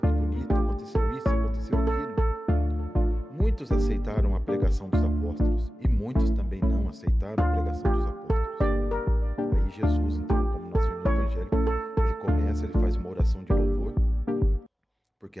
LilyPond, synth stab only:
\new Staff \with { instrumentName = "Synth stab" } { \time 4/4 \key d \minor \tempo 4 = 98 <a d' f'>8. <a d' f'>16 r4 <a cis' e'>16 r8 <a cis' e'>16 r4 | <a d' f'>8. <a d' f'>16 r4 <bes d' g'>4~ <bes d' g'>16 <bes d' g'>16 r8 | <a d' f'>8. <a d' f'>16 r4 <a cis' e'>16 r8 <a cis' e'>16 r4 | <a d' f'>8. <a d' f'>16 r4 <bes d' g'>4~ <bes d' g'>16 <bes d' g'>16 r8 |
<a d' f'>8. <a d' f'>16 r4 <a cis' e'>16 r8 <a cis' e'>16 r4 | <a d' f'>8. <a d' f'>16 r4 <bes d' g'>4~ <bes d' g'>16 <bes d' g'>16 r8 | }